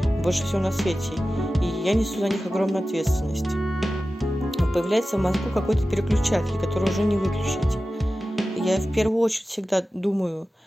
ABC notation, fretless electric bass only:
X:1
M:4/4
L:1/16
Q:"Swing 16ths" 1/4=79
K:F#m
V:1 name="Fretless electric bass" clef=bass
F,,,4- F,,, z F,,, z B,,, z6 z | D,,4- D,, z C,, z ^E,, z2 C,,2 z F,,,2- | F,,,4- F,,, z F,,, z B,,, z4 z D,,2 |]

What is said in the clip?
больше всего на свете, и я несу за них огромную ответственность. Появляется в мозгу какой-то переключатель, который уже не выключить. Я в первую очередь всегда думаю,